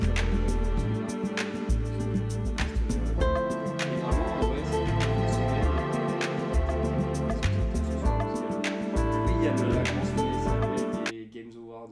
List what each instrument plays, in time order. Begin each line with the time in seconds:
Already playing: string section G3 A3 D4
0.02 upright bass E1, clap, high conga, cabasa
0.18 clap, cabasa
0.32 low conga, cabasa
0.48 high conga, cabasa
0.64 cabasa
0.77 upright bass A1, cabasa
0.94 cabasa
1.08 high conga, cabasa
1.23 low conga, cabasa
1.39 clap, cabasa
1.54 high conga, cabasa
1.69 upright bass A1, kick, cabasa
1.85 cabasa
2.00 high conga, cabasa
2.14 low conga, cabasa
2.30 cabasa
2.45 kick, high conga, cabasa
2.59 upright bass D2, clap, cabasa
2.75 kick, cabasa
2.89 upright bass A1, high conga, cabasa
3.06 cabasa
3.18 upright bass D2, string section D3 F3 A3 C4 E5, tine electric piano F3 A3 C4, nylon-string guitar C5, kick, cabasa
3.22 tine electric piano E4
3.35 cabasa, low woodblock
3.50 high conga, cabasa
3.65 low conga, cabasa
3.81 clap, cabasa
3.96 high conga, cabasa
4.08 upright bass D2, tine electric piano F3 A3 C4, kick, cabasa
4.13 tine electric piano E4
4.27 cabasa
4.41 nylon-string guitar A4, kick, high conga, cabasa
4.57 cabasa
4.65 nylon-string guitar A#4
4.72 nylon-string guitar A4, cabasa
4.87 upright bass A1, clap, high conga, cabasa
5.02 nylon-string guitar G4, clap, cabasa
5.17 low conga, cabasa
5.32 high conga, cabasa
5.48 cabasa
5.60 upright bass D2, tine electric piano F3 A3 C4, nylon-string guitar F4, cabasa
5.64 tine electric piano G4
5.78 cabasa, low woodblock
5.93 high conga, cabasa
6.08 low conga, cabasa
6.22 clap, cabasa
6.38 high conga, cabasa
6.51 upright bass D2, tine electric piano F3 A3 C4, kick, cabasa
6.55 tine electric piano E5
6.69 cabasa, low woodblock
6.83 high conga, cabasa
6.98 low conga, cabasa
7.15 cabasa
7.29 kick, high conga, cabasa, low woodblock
7.44 upright bass G2, clap, cabasa
7.59 kick, cabasa
7.74 upright bass D2, high conga, cabasa
7.91 cabasa
8.02 upright bass A1, tine electric piano G3 A3 D4, string section G3 D4, nylon-string guitar D4, kick, cabasa
8.07 tine electric piano E4
8.20 cabasa, low woodblock
8.34 high conga, cabasa
8.50 low conga, cabasa
8.65 clap, cabasa
8.80 high conga, cabasa
8.93 upright bass A1, tine electric piano G3 A3 D4, nylon-string guitar E4, kick, cabasa
8.98 tine electric piano E4
9.12 cabasa
9.25 kick, high conga, cabasa
9.43 cabasa
9.57 cabasa
9.71 upright bass E1, clap, high conga, cabasa
9.87 clap, cabasa
10.02 low conga, cabasa
10.16 nylon-string guitar A4, high conga, cabasa
10.33 cabasa
10.45 upright bass A1, tine electric piano G3 A3 D4, cabasa
10.50 tine electric piano A4
10.62 cabasa, low woodblock
10.77 high conga, cabasa
10.93 low conga, cabasa
11.07 clap, cabasa